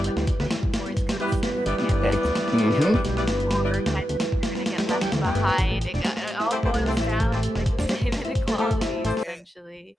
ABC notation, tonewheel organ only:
X:1
M:4/4
L:1/16
Q:"Swing 16ths" 1/4=130
K:Gmix
V:1 name="Tonewheel organ"
G, G, z B, E, z2 B, z G, G,2 B,2 G,2- | G, G, z B, E, z2 B, z G, G,2 B,2 G,2- | G, G, z B, E, z2 B, z G, B, G E, z B, B, | z A, z D G, z2 E z A, A,2 E2 A,2- |
A, A, z D G, z2 E z A, A,2 E2 A,2 |]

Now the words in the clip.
whether bidding wars could ensue. And again, that mm-hmm. you know, poorer countries are going to get left behind. It, got, it all boils down to like the same inequalities, essentially.